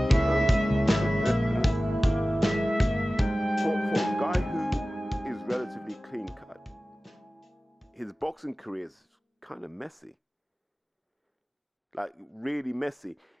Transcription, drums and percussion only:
0.11 kick loud
0.11 closed hi-hat medium
0.49 kick medium
0.49 closed hi-hat medium
0.88 snare loud
0.88 closed hi-hat medium
1.26 closed hi-hat medium
1.64 kick loud
1.64 closed hi-hat medium
2.03 kick medium
2.03 closed hi-hat medium
2.42 snare loud
2.42 closed hi-hat medium
2.80 kick medium
2.80 closed hi-hat medium
3.19 kick loud
3.19 closed hi-hat medium
3.57 closed hi-hat medium
3.95 snare medium
3.95 closed hi-hat medium
4.33 kick medium
4.33 closed hi-hat medium
4.72 kick medium
4.72 closed hi-hat medium
5.12 kick medium
5.12 closed hi-hat medium
5.50 snare loud
5.50 closed hi-hat medium
5.90 closed hi-hat medium
6.27 kick loud
6.27 closed hi-hat medium
6.66 kick medium
6.66 closed hi-hat medium
7.04 snare medium
7.04 closed hi-hat medium
7.42 closed hi-hat medium
7.81 kick medium
7.81 closed hi-hat medium
8.21 kick medium
8.21 closed hi-hat medium
8.59 snare medium
8.59 closed hi-hat medium
8.98 closed hi-hat medium

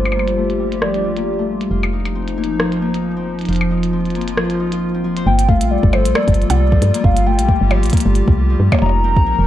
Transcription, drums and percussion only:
0.05 closed hi-hat soft
0.05 percussion blips medium
0.12 percussion blips medium
0.19 percussion blips soft
0.28 closed hi-hat medium
0.50 closed hi-hat soft
0.72 closed hi-hat medium
0.82 cross-stick loud
0.94 closed hi-hat soft
1.17 closed hi-hat medium
1.61 closed hi-hat medium
1.83 closed hi-hat soft
1.83 percussion blips medium
2.05 closed hi-hat medium
2.05 percussion blips soft
2.28 closed hi-hat soft
2.44 closed hi-hat medium
2.60 cross-stick loud
2.72 closed hi-hat soft
2.94 closed hi-hat medium
3.39 closed hi-hat soft
3.41 closed hi-hat soft
3.45 closed hi-hat soft
3.49 closed hi-hat soft
3.53 closed hi-hat soft
3.55 closed hi-hat soft
3.55 closed hi-hat medium
3.61 percussion blips medium
3.83 closed hi-hat medium
4.05 closed hi-hat soft
4.10 closed hi-hat soft
4.15 closed hi-hat soft
4.21 closed hi-hat soft
4.28 closed hi-hat medium
4.37 cross-stick loud
4.50 closed hi-hat soft
4.72 closed hi-hat medium
5.17 closed hi-hat medium
5.39 closed hi-hat medium
5.49 kick loud
5.61 closed hi-hat medium
5.83 kick loud
5.93 percussion blips medium
6.05 closed hi-hat medium
6.15 cross-stick loud
6.15 percussion blips medium
6.28 kick loud
6.28 closed hi-hat soft
6.34 closed hi-hat soft
6.42 closed hi-hat soft
6.50 closed hi-hat medium
6.50 percussion blips medium
6.72 kick loud
6.82 closed hi-hat medium
6.94 closed hi-hat medium
7.04 kick loud
7.17 closed hi-hat medium
7.39 closed hi-hat medium
7.49 kick loud
7.71 percussion blips medium
7.83 closed hi-hat soft
7.86 closed hi-hat soft
7.90 closed hi-hat soft
7.93 kick loud
7.93 closed hi-hat soft
7.97 closed hi-hat medium
8.00 closed hi-hat medium
8.15 closed hi-hat soft
8.28 kick loud
8.72 kick loud
8.72 percussion blips medium
8.74 percussion blips medium
8.79 percussion blips medium
8.82 percussion blips soft
8.86 percussion blips soft
8.89 percussion blips soft
9.17 kick loud

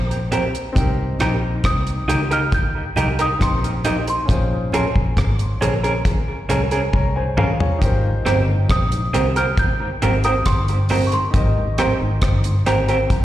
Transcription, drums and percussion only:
0.11 closed hi-hat soft
0.31 closed hi-hat medium
0.31 low conga medium
0.55 closed hi-hat medium
0.75 kick loud
0.75 closed hi-hat loud
0.75 low conga medium
1.19 cross-stick medium
1.19 closed hi-hat medium
1.19 low conga medium
1.64 kick loud
1.64 cross-stick loud
1.64 closed hi-hat medium
1.87 closed hi-hat soft
2.08 closed hi-hat medium
2.08 high conga soft
2.31 closed hi-hat soft
2.52 kick loud
2.52 closed hi-hat medium
2.52 high conga soft
2.52 low conga medium
2.96 closed hi-hat medium
2.96 low conga medium
3.19 closed hi-hat soft
3.41 kick loud
3.41 cross-stick loud
3.41 closed hi-hat loud
3.64 closed hi-hat medium
3.84 closed hi-hat medium
3.84 low conga medium
4.07 closed hi-hat medium
4.28 kick loud
4.28 closed hi-hat medium
4.28 low conga medium
4.72 closed hi-hat medium
4.72 low conga medium
4.96 kick medium
5.17 kick loud
5.17 cross-stick loud
5.17 closed hi-hat medium
5.39 closed hi-hat medium
5.61 closed hi-hat medium
5.61 high conga soft
5.84 closed hi-hat soft
6.05 kick loud
6.05 closed hi-hat medium
6.05 high conga soft
6.05 low conga medium
6.49 closed hi-hat medium
6.49 low conga medium
6.71 closed hi-hat soft
6.93 kick loud
6.93 high tom medium
7.37 mid tom medium
7.37 low conga medium
7.60 floor tom medium
7.81 kick loud
7.81 closed hi-hat medium
7.81 low conga medium
8.26 cross-stick medium
8.26 closed hi-hat medium
8.26 low conga medium
8.70 kick loud
8.70 cross-stick loud
8.70 closed hi-hat medium
8.92 closed hi-hat medium
9.14 closed hi-hat medium
9.14 high conga soft
9.36 closed hi-hat soft
9.57 kick loud
9.57 closed hi-hat medium
9.57 high conga soft
9.57 low conga medium
10.02 closed hi-hat medium
10.02 low conga medium
10.24 closed hi-hat soft
10.46 kick loud
10.46 cross-stick loud
10.46 closed hi-hat medium
10.68 closed hi-hat soft
10.89 open hi-hat medium
10.89 low conga medium
11.12 closed hi-hat medium
11.34 kick loud
11.34 closed hi-hat medium
11.34 low conga medium
11.78 cross-stick medium
11.78 closed hi-hat medium
11.78 low conga medium
12.22 kick loud
12.22 cross-stick loud
12.22 closed hi-hat medium
12.44 closed hi-hat medium
12.66 cross-stick medium
12.66 closed hi-hat medium
12.66 high conga soft
12.88 closed hi-hat soft
13.10 kick loud
13.10 closed hi-hat medium
13.10 high conga soft
13.10 low conga medium

